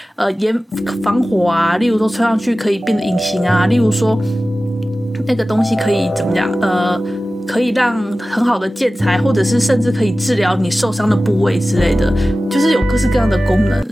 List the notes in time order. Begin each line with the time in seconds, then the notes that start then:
0.72 G3 D4 E4
0.77 F#4 B4
2.82 D5 F#5
3.01 E5
3.17 B4 D5
3.36 G4 B4
3.48 A2 G3 C4
3.52 D4 E4 B4
5.58 E5 G5
5.77 C5 E5
5.93 B4 D5
6.12 G4 B4
6.24 G3 D4 E4
6.29 F#4 B4
8.99 A2 G3 C4 D4
9.05 E4 B4
11.08 A2 G3 C4 D4 E4 B4
11.77 E1 G3 D4 E4 F#4 B4
12.48 B4
12.82 G1
13.16 D5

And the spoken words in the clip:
呃延防火啊；例如说，穿上去可以变得隐形啊；例如说，那个东西可以怎么讲？呃，可以让很好的建材，或者是甚至可以治疗你受伤的部位之类的，就是有各式各样的功能。